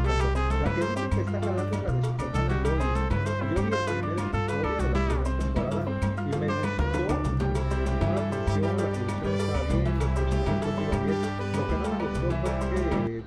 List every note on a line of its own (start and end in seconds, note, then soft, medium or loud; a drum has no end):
0.00 0.60 C2 loud
0.04 0.29 G3 medium
0.04 0.30 G4 medium
0.04 0.22 A4 loud
0.04 0.30 G5 medium
0.04 cowbell medium
0.04 maracas soft
0.20 0.35 G4 loud
0.20 cowbell loud
0.20 high conga soft
0.20 low agogo loud
0.20 claves medium
0.20 maracas medium
0.35 0.60 C4 medium
0.35 0.52 G#4 loud
0.35 0.60 C5 medium
0.35 0.60 C6 medium
0.35 high conga soft
0.35 low agogo medium
0.35 maracas medium
0.50 0.67 A4 medium
0.50 cowbell medium
0.50 high conga medium
0.50 maracas medium
0.65 1.08 G2 loud
0.65 0.91 E4 medium
0.65 0.83 B4 loud
0.65 0.91 E5 medium
0.65 0.91 E6 medium
0.65 cowbell medium
0.65 high conga medium
0.65 low conga medium
0.65 low agogo loud
0.65 claves medium
0.65 maracas soft
0.81 0.96 C5 loud
0.81 cowbell loud
0.81 high conga soft
0.81 low agogo medium
0.81 maracas medium
0.96 1.21 C4 medium
0.96 1.05 G4 medium
0.96 1.22 C5 medium
0.96 1.22 C6 medium
0.96 high conga soft
0.96 maracas medium
1.11 1.82 G2 loud
1.11 cowbell medium
1.11 high conga medium
1.11 low agogo loud
1.11 claves medium
1.11 maracas medium
1.27 1.39 F4 medium
1.27 1.39 F5 medium
1.27 1.40 F6 medium
1.27 high conga soft
1.27 low agogo medium
1.27 maracas soft
1.42 1.55 F3 medium
1.42 1.55 F4 medium
1.42 1.55 F5 medium
1.42 cowbell loud
1.42 high conga soft
1.42 maracas medium
1.57 1.82 D4 medium
1.57 1.83 D5 medium
1.57 1.83 D6 medium
1.57 high conga soft
1.57 low agogo medium
1.57 maracas medium
1.73 cowbell medium
1.73 high conga medium
1.73 low agogo loud
1.73 claves medium
1.73 maracas medium
1.87 2.16 B2 loud
1.87 2.13 F4 medium
1.87 2.13 F5 medium
1.87 2.14 F6 medium
1.87 high conga soft
1.87 maracas soft
2.03 cowbell loud
2.03 high conga soft
2.03 low agogo medium
2.03 maracas medium
2.18 2.33 D2 medium
2.18 2.44 D4 medium
2.18 2.44 D5 medium
2.18 2.44 D6 medium
2.18 high conga soft
2.18 low agogo loud
2.18 claves medium
2.18 maracas medium
2.34 3.05 C2 loud
2.34 2.48 A4 medium
2.34 cowbell medium
2.34 high conga medium
2.34 maracas medium
2.49 2.75 G3 medium
2.49 2.66 F#4 medium
2.49 2.75 G4 medium
2.49 2.75 G5 medium
2.49 cowbell medium
2.49 maracas soft
2.65 2.80 G4 medium
2.65 cowbell loud
2.65 high conga soft
2.65 low agogo loud
2.65 claves medium
2.65 maracas medium
2.79 3.05 C4 medium
2.79 2.97 G#4 medium
2.79 3.05 C5 medium
2.79 3.05 C6 medium
2.79 high conga soft
2.79 low agogo medium
2.79 maracas medium
2.95 3.10 A4 medium
2.95 cowbell medium
2.95 high conga medium
2.95 maracas medium
3.10 3.53 G2 loud
3.10 3.36 E4 medium
3.10 3.27 B4 medium
3.10 3.36 E5 medium
3.10 3.36 E6 medium
3.10 cowbell medium
3.10 high conga loud
3.10 low conga medium
3.10 low agogo loud
3.10 claves medium
3.10 maracas soft
3.26 3.43 C5 loud
3.26 cowbell loud
3.26 high conga soft
3.26 low agogo medium
3.26 maracas medium
3.41 3.66 C4 medium
3.41 3.58 E4 medium
3.41 3.66 C5 medium
3.41 3.67 C6 medium
3.41 high conga soft
3.56 4.27 G2 loud
3.56 3.71 G4 medium
3.56 cowbell medium
3.56 high conga medium
3.56 low timbale medium
3.56 low agogo loud
3.56 claves medium
3.56 maracas medium
3.71 3.85 F4 medium
3.71 3.89 C5 loud
3.71 3.85 F5 medium
3.71 3.85 F6 medium
3.71 high conga soft
3.71 low agogo medium
3.71 maracas soft
3.87 4.00 F3 medium
3.87 4.00 F4 medium
3.87 4.02 B4 loud
3.87 4.00 F5 medium
3.87 cowbell loud
3.87 high conga soft
3.87 maracas medium
4.02 4.28 D4 medium
4.02 4.19 D4 medium
4.02 4.28 D5 medium
4.02 4.28 D6 medium
4.02 high conga soft
4.02 low agogo medium
4.18 4.32 F4 medium
4.18 cowbell medium
4.18 high conga loud
4.18 low agogo loud
4.18 claves medium
4.18 maracas medium
4.33 4.61 G2 loud
4.33 4.58 F4 medium
4.33 4.50 A4 medium
4.33 4.58 F5 medium
4.33 4.59 F6 medium
4.33 high conga soft
4.33 maracas soft
4.48 4.65 B4 medium
4.48 cowbell loud
4.48 high conga soft
4.48 low agogo medium
4.48 maracas medium
4.64 4.78 D2 medium
4.64 4.89 D4 medium
4.64 4.81 A4 medium
4.64 4.89 D5 medium
4.64 4.89 D6 medium
4.64 high conga soft
4.64 low agogo loud
4.64 claves medium
4.79 5.50 C2 medium
4.79 4.94 F#4 medium
4.79 cowbell medium
4.79 high conga medium
4.79 low timbale medium
4.79 maracas medium
4.95 5.20 G3 medium
4.95 5.23 E4 medium
4.95 5.20 G4 medium
4.95 5.20 G5 medium
4.95 cowbell medium
4.95 high conga medium
4.95 maracas soft
5.10 cowbell loud
5.10 low agogo loud
5.10 claves medium
5.10 maracas medium
5.25 5.51 C4 medium
5.25 5.51 C5 medium
5.25 5.51 C6 medium
5.25 high conga soft
5.25 low agogo medium
5.25 maracas medium
5.41 cowbell medium
5.41 high conga loud
5.41 maracas medium
5.56 5.99 G2 medium
5.56 5.81 E4 medium
5.56 5.81 E5 medium
5.56 5.81 E6 medium
5.56 cowbell medium
5.56 high conga loud
5.56 low conga medium
5.56 low agogo loud
5.56 claves medium
5.56 maracas soft
5.71 cowbell loud
5.71 high conga soft
5.71 low conga medium
5.71 low agogo medium
5.71 maracas medium
5.87 6.12 C4 medium
5.87 6.12 C5 medium
5.87 6.12 C6 medium
5.87 high conga soft
6.01 6.73 G2 medium
6.01 cowbell medium
6.01 high conga medium
6.01 low timbale medium
6.01 low agogo loud
6.01 claves medium
6.01 maracas medium
6.17 6.30 F4 medium
6.17 6.30 F5 medium
6.17 6.30 F6 medium
6.17 high conga soft
6.17 low agogo medium
6.17 maracas soft
6.32 6.45 F3 medium
6.32 6.45 F4 medium
6.32 6.45 F5 medium
6.32 cowbell loud
6.32 high bongo medium
6.32 high conga medium
6.32 maracas medium
6.48 6.73 D4 medium
6.48 6.66 C5 loud
6.48 6.73 D5 medium
6.48 6.74 D6 medium
6.48 high bongo loud
6.48 low agogo medium
6.63 6.79 B4 medium
6.63 cowbell medium
6.63 high bongo medium
6.63 high conga loud
6.63 low agogo loud
6.63 claves medium
6.63 maracas medium
6.78 7.07 D2 loud
6.78 7.04 F4 medium
6.78 7.08 B4 loud
6.78 7.04 F5 medium
6.78 7.04 F6 medium
6.78 low bongo loud
6.78 low conga loud
6.78 maracas soft
6.94 cowbell loud
6.94 low bongo loud
6.94 low conga medium
6.94 high timbale medium
6.94 low agogo medium
6.94 maracas medium
7.09 7.23 D2 medium
7.09 7.34 D4 medium
7.09 7.35 D5 medium
7.09 7.35 D6 medium
7.09 low conga loud
7.09 high timbale loud
7.09 low agogo loud
7.09 claves medium
7.09 maracas medium
7.24 7.95 C2 loud
7.24 cowbell medium
7.24 low bongo medium
7.24 low conga medium
7.24 low timbale medium
7.24 maracas medium
7.40 7.53 G3 medium
7.40 7.53 G4 medium
7.40 7.53 G5 medium
7.40 cowbell medium
7.40 low bongo medium
7.40 low conga loud
7.40 low timbale loud
7.40 maracas soft
7.55 7.85 C4 medium
7.55 7.84 E4 medium
7.55 cowbell loud
7.55 high conga soft
7.55 low agogo loud
7.55 claves medium
7.55 maracas medium
7.70 7.96 G3 medium
7.70 7.96 G4 medium
7.70 7.96 C5 medium
7.70 high conga soft
7.70 low agogo medium
7.70 maracas medium
7.86 8.17 E4 medium
7.86 8.17 G4 medium
7.86 cowbell medium
7.86 high conga medium
7.86 maracas medium
8.01 8.44 G2 loud
8.01 8.26 E3 medium
8.01 8.27 E4 medium
8.01 8.27 E5 medium
8.01 cowbell medium
8.01 high conga loud
8.01 low conga medium
8.01 low agogo loud
8.01 claves medium
8.01 maracas soft
8.16 8.48 E4 medium
8.16 8.48 A4 loud
8.16 cowbell loud
8.16 high conga soft
8.16 low agogo medium
8.16 maracas medium
8.32 8.57 G3 medium
8.32 8.57 G4 medium
8.32 8.57 C5 medium
8.32 high conga soft
8.32 maracas medium
8.47 9.18 G2 medium
8.47 8.56 E4 medium
8.47 8.55 G4 loud
8.47 cowbell medium
8.47 high conga medium
8.47 low agogo loud
8.47 claves medium
8.47 maracas medium
8.63 8.75 G3 loud
8.63 8.71 E4 medium
8.63 8.75 G4 medium
8.63 8.70 G4 medium
8.63 8.76 G5 medium
8.63 low agogo medium
8.63 maracas soft
8.78 8.91 G3 medium
8.78 9.21 D4 medium
8.78 9.21 G4 loud
8.78 8.91 G4 medium
8.78 8.91 G5 medium
8.78 cowbell loud
8.78 maracas medium
8.93 9.18 B3 medium
8.93 9.19 B4 medium
8.93 9.19 D5 medium
8.93 high conga soft
8.93 low agogo medium
8.93 maracas medium
9.08 cowbell medium
9.08 high conga medium
9.08 low agogo loud
9.08 claves medium
9.08 maracas medium
9.23 9.52 G2 loud
9.23 9.49 G3 medium
9.23 9.49 G4 medium
9.23 9.82 B4 medium
9.23 9.82 D5 loud
9.23 9.49 G5 medium
9.23 high conga soft
9.23 maracas soft
9.39 cowbell loud
9.39 low agogo medium
9.39 maracas medium
9.54 9.68 D2 medium
9.54 9.80 B3 medium
9.54 9.80 B4 medium
9.54 9.80 D5 medium
9.54 high conga soft
9.54 low agogo loud
9.54 claves medium
9.69 10.41 C2 loud
9.69 cowbell medium
9.69 high conga medium
9.69 low timbale medium
9.69 maracas medium
9.85 10.11 E3 medium
9.85 10.11 E4 loud
9.85 10.11 E5 medium
9.85 cowbell medium
9.85 maracas soft
10.00 10.29 C4 medium
10.00 10.29 E4 medium
10.00 cowbell loud
10.00 high conga soft
10.00 low agogo loud
10.00 claves medium
10.00 maracas medium
10.16 10.41 G3 medium
10.16 10.41 G4 medium
10.16 10.41 C5 medium
10.16 high conga soft
10.16 low agogo medium
10.16 maracas medium
10.31 10.60 E4 medium
10.31 10.60 G4 loud
10.31 cowbell medium
10.31 high conga loud
10.31 maracas medium
10.46 10.89 G2 loud
10.46 10.71 E3 medium
10.46 10.72 E4 medium
10.46 10.72 E5 medium
10.46 cowbell medium
10.46 high conga loud
10.46 low conga medium
10.46 low agogo loud
10.46 claves medium
10.46 maracas soft
10.62 10.92 E4 medium
10.62 10.93 A4 loud
10.62 cowbell loud
10.62 high conga soft
10.62 low conga medium
10.62 low agogo medium
10.62 maracas medium
10.77 11.02 G3 medium
10.77 11.02 G4 medium
10.77 11.03 C5 medium
10.77 high conga soft
10.92 11.63 G2 loud
10.92 11.08 E4 medium
10.92 11.08 G4 medium
10.92 cowbell medium
10.92 high conga medium
10.92 low agogo loud
10.92 claves medium
10.92 maracas medium
11.08 11.21 G3 medium
11.08 11.37 D4 medium
11.08 11.21 G4 loud
11.08 11.37 G4 loud
11.08 11.21 G5 loud
11.08 high conga soft
11.08 low agogo medium
11.08 maracas soft
11.23 11.36 G3 medium
11.23 11.36 G4 medium
11.23 11.36 G5 medium
11.23 cowbell loud
11.23 high conga soft
11.23 maracas medium
11.38 11.64 B3 medium
11.38 11.82 G4 medium
11.38 11.64 B4 medium
11.38 11.82 B4 loud
11.38 11.64 D5 medium
11.38 high conga soft
11.38 low agogo medium
11.54 cowbell medium
11.54 high conga loud
11.54 low agogo loud
11.54 claves medium
11.54 maracas medium
11.68 12.12 D2 loud
11.68 11.94 G3 medium
11.68 11.94 G4 medium
11.68 11.95 G5 medium
11.68 high conga soft
11.68 maracas soft
11.84 12.00 F4 medium
11.84 12.00 A4 medium
11.84 cowbell loud
11.84 high conga medium
11.84 low agogo medium
11.84 maracas medium
12.00 12.25 B3 medium
12.00 12.31 G4 medium
12.00 12.31 B4 loud
12.00 12.25 B4 medium
12.00 12.25 D5 medium
12.00 high conga medium
12.00 low agogo loud
12.00 claves medium
12.15 12.86 C2 medium
12.15 cowbell medium
12.15 low conga medium
12.15 maracas medium
12.30 12.55 E3 medium
12.30 12.56 E4 medium
12.30 12.56 E5 medium
12.30 cowbell medium
12.30 low conga medium
12.30 maracas soft
12.45 12.70 G3 medium
12.45 12.75 C4 medium
12.45 12.75 E4 medium
12.45 cowbell loud
12.45 high conga soft
12.45 low agogo loud
12.45 claves medium
12.45 maracas medium
12.61 12.86 G3 medium
12.61 12.86 G4 medium
12.61 12.86 C5 medium
12.61 high conga soft
12.61 low agogo medium
12.61 maracas medium
12.76 13.07 E4 medium
12.76 13.07 G4 medium
12.76 cowbell medium
12.76 high conga medium
12.76 maracas medium
12.91 13.07 G2 loud
12.91 13.07 E3 medium
12.91 12.99 G3 medium
12.91 13.07 E4 medium
12.91 13.07 E5 medium
12.91 cowbell medium
12.91 high conga loud
12.91 low conga medium
12.91 low agogo loud
12.91 claves medium
12.91 maracas soft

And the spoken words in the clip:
tanto. La que dicen que está jalando es la de Superman en Lois. Yo vi el primer episodio de la primera temporada y me gustó, eh, me llamó la atención, la producción estaba bien, los personajes creo que iban bien. Lo que no me gustó fue que